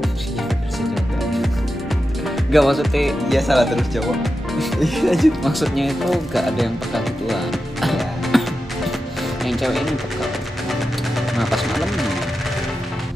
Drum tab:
HH |x-----o-----o-----x-----x-----------o-----x-----x-----------o-----x-----x-----------o-----x-----|x-----x-----o-----x-----x-----------o-----x-----x-----------o-----x-----x-----------o-----x-----|x-----o-----o-----x-----x-----x-----o-----x-----x-----------o-----x-----x-----------o-----x-----|x-----x-----o-----x-----x-----------o-----x-----x-----------o-----x-----x-----------o-----x-----|
CP |x-----------------------x-----------------------x-----------------------x-----------------------|x-----------------------x-----------------------x-----------------------x-----------------------|x-----------------------x-----------------------x-----------------------x-----------------------|x-----------x-----------x-----------x-----------x-----------x-----------x-----------x-----------|
SD |------------------------------------------------------------------------------------------------|------------------------------------------------------------------------------------------------|------------------------------------------------------------------------------------------------|------------------------------------------------------------------------------------------------|
BD |o-----------------------o-----------------------o-----------------------o-----------------------|o-----------------------o-----------------------o-----------------------o-----------------------|o-----------------------o-----------------------o-----------------------o-----------------------|o-----------------------o-----------------------o-----------------------o-----------------------|

HH |x-----o-----o-----x-----x-----------o-----x-----x-----------o-----x-----x-----------o-----x-----|x-----x-----o-----x-----x-----------o-----x-----x-----------o-----x-----x-----------o-----x-----|x-----o-----o-----x-----x-----x-----o-----x-----x-----x-----o-----x-----------------------------|
CP |x-----------x-----------x-----------x-----------x-----------x-----------x-----------x-----------|x-----x-----x-----x-----x-----x-----x-----x-----x-----x-----x-----x-----x-----x-----x-----x-----|x--x--x--x--x--x--x--x--x--x--x--x--x--x--x--x--x--x--x--x--x--x--x--x--------------------------|
SD |------------------------------------------------------------------------------------------------|------------------------------------------------------------------------------------------------|------------------------------------------------------------------------o-------o-------o-------|
BD |o-----------------------o-----------------------o-----------------------o-----------------------|o-----------------------o-----------------------o-----------------------o-----------------------|o-----------------------o-----------------------o-----------------------------------------------|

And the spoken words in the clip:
iya bener sih cowok gak ada yang peka. Gak maksudnya iya salah terus cowok. Iya, lanjut. Maksudnya itu gak ada yang peka gituan. Ya yang cewek ini peka. Nah pas malamnya